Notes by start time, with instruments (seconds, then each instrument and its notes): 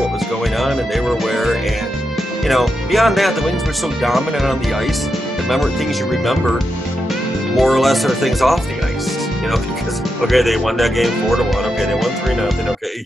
Already playing: fingered electric bass A#1, grand piano G3 A#3 D4 A4, lead electric guitar G5
0.21 clean electric guitar A#3, lead electric guitar F5, snare, closed hi-hat
0.34 muted clean electric guitar stroke
0.46 fingered electric bass C2, grand piano G3 C4 E4 C5, lead electric guitar E5, kick, closed hi-hat
0.58 clean electric guitar A#3
0.71 closed hi-hat
0.83 muted clean electric guitar stroke
0.95 fingered electric bass C2, clean electric guitar C4, kick, closed hi-hat
1.07 grand piano G3 C4 E4 C5, clean electric guitar C4
1.20 lead electric guitar D5, snare, closed hi-hat
1.32 clean electric guitar A#3
1.44 fingered electric bass C2, lead electric guitar C5, muted clean electric guitar stroke, closed hi-hat
1.56 clean electric guitar C4
1.69 muted clean electric guitar stroke, kick, closed hi-hat
1.81 clean electric guitar A#3
1.93 fingered electric bass D2, clean electric guitar D4, closed hi-hat
2.18 lead electric guitar C5, muted clean electric guitar stroke, snare, closed hi-hat
2.30 grand piano G3 C4 E4 C5
2.43 fingered electric bass A1, clean electric guitar C4, kick, closed hi-hat
2.55 clean electric guitar C4
2.67 fingered electric bass A#1, grand piano G3 A#3 D4 A4, lead electric guitar A#4, kick, closed hi-hat
2.80 muted clean electric guitar stroke
2.92 fingered electric bass A#1, clean electric guitar A#3, closed hi-hat
3.04 grand piano G3 A#3 D4 A4, clean electric guitar A#3
3.17 lead electric guitar D5, snare, closed hi-hat
3.29 clean electric guitar A3
3.41 fingered electric bass C2, muted clean electric guitar stroke, closed hi-hat
3.53 clean electric guitar A#3
3.66 lead electric guitar D5, muted clean electric guitar stroke, kick, closed hi-hat
3.78 clean electric guitar A3
3.90 fingered electric bass D2, clean electric guitar C4, lead electric guitar A#4, closed hi-hat
4.15 clean electric guitar A#3, snare, closed hi-hat
4.27 muted clean electric guitar stroke
4.39 fingered electric bass C2, grand piano G3 A#3 D4 G4, lead electric guitar C5, kick, closed hi-hat
4.52 clean electric guitar A#3
4.64 fingered electric bass D2, grand piano F3 A3 D4 A4, lead electric guitar D5, kick, closed hi-hat
4.77 muted clean electric guitar stroke
4.89 fingered electric bass D2, clean electric guitar C4, lead electric guitar D5, kick, closed hi-hat
5.01 grand piano F3 A3 D4 A4, clean electric guitar C4
5.13 snare, closed hi-hat
5.26 clean electric guitar A3
5.38 fingered electric bass F2, lead electric guitar C5, muted clean electric guitar stroke, closed hi-hat
5.50 clean electric guitar C4
5.62 fingered electric bass F2, grand piano F3 C4 D4 A4, muted clean electric guitar stroke, kick, closed hi-hat
5.75 clean electric guitar A3
5.87 fingered electric bass G2, clean electric guitar D4, closed hi-hat
6.12 fingered electric bass F2, muted clean electric guitar stroke, high tom
6.24 grand piano F3 C4 D4 A4, mid tom
6.36 fingered electric bass E2, clean electric guitar C4, mid tom
6.49 clean electric guitar C4, floor tom
6.60 fingered electric bass F2, analog synth pad C3 F3 A3 F4 A4, grand piano F3 A3 C4 A4, kick, crash, tambourine
6.73 muted clean electric guitar stroke
6.85 fingered electric bass F2, clean electric guitar C4, closed hi-hat, tambourine
6.97 grand piano F3 A3 C4 C5, clean electric guitar C4
7.10 lead electric guitar C5, snare, closed hi-hat, tambourine
7.22 clean electric guitar A3
7.34 fingered electric bass G2, muted clean electric guitar stroke, closed hi-hat, tambourine
7.47 clean electric guitar C4
7.59 grand piano F3 A3 C4 F4, lead electric guitar E5, muted clean electric guitar stroke, kick, closed hi-hat, tambourine
7.72 clean electric guitar A3
7.83 fingered electric bass A2, grand piano F3 A3 C4 A4, clean electric guitar D4, closed hi-hat
7.96 lead electric guitar D5
8.08 clean electric guitar C4, snare, closed hi-hat, tambourine
8.20 grand piano F3 A3 C4 E4, muted clean electric guitar stroke
8.33 fingered electric bass F1, lead electric guitar C5, kick, closed hi-hat, tambourine
8.45 clean electric guitar C4
8.57 fingered electric bass G1, analog synth pad D3 G3 A#3 A#4, grand piano F3 A#3 D4 G4, lead electric guitar A#4, kick, closed hi-hat, tambourine
8.70 muted clean electric guitar stroke
8.82 fingered electric bass G1, clean electric guitar D4, kick, closed hi-hat, tambourine
8.94 grand piano F3 A#3 D4 G4, clean electric guitar D4
9.07 snare, closed hi-hat, tambourine
9.19 clean electric guitar A#3
9.31 fingered electric bass A#1, muted clean electric guitar stroke, closed hi-hat, tambourine
9.44 clean electric guitar C4
9.55 grand piano F3 A#3 D4 G4, muted clean electric guitar stroke, kick, closed hi-hat, tambourine
9.69 clean electric guitar A#3
9.80 fingered electric bass A#1, grand piano F3 A#3 D4 G4, clean electric guitar D4, closed hi-hat, tambourine
10.05 muted clean electric guitar stroke, snare, closed hi-hat, tambourine
10.17 grand piano F3 A#3 D4 G4
10.29 fingered electric bass F1, analog synth pad C3 F3 A3 A4, grand piano F3 A3 C4 A4, clean electric guitar C4, kick, closed hi-hat, tambourine
10.42 clean electric guitar C4
10.54 closed hi-hat, tambourine
10.67 muted clean electric guitar stroke
10.79 fingered electric bass F1, clean electric guitar C4, closed hi-hat, tambourine
10.91 grand piano F3 A3 C4 A4, clean electric guitar C4
11.04 lead electric guitar C5, snare, closed hi-hat, tambourine
11.16 clean electric guitar A3
11.28 fingered electric bass F1, muted clean electric guitar stroke, closed hi-hat, tambourine
11.41 clean electric guitar C4
11.52 grand piano F3 A3 C4 A4, lead electric guitar E5, muted clean electric guitar stroke, kick, closed hi-hat
11.65 clean electric guitar A3
11.77 fingered electric bass G1, grand piano F3 A3 C4 A4, clean electric guitar D4, closed hi-hat, tambourine
12.02 clean electric guitar C4, lead electric guitar F5, snare, closed hi-hat, tambourine
12.14 grand piano F3 A3 C4 A4, muted clean electric guitar stroke
12.26 fingered electric bass G1, kick, closed hi-hat, tambourine
12.39 clean electric guitar C4
12.50 fingered electric bass F1, grand piano F3 A3 C4 A4, lead electric guitar F5, kick, closed hi-hat, tambourine
12.63 muted clean electric guitar stroke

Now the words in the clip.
what was going on, and they were aware. And you know, beyond that, the Wings were so dominant on the ice. The member things you remember more or less are things off the ice. You know, because okay, they won that game four to one. Okay, they won three nothing. Okay,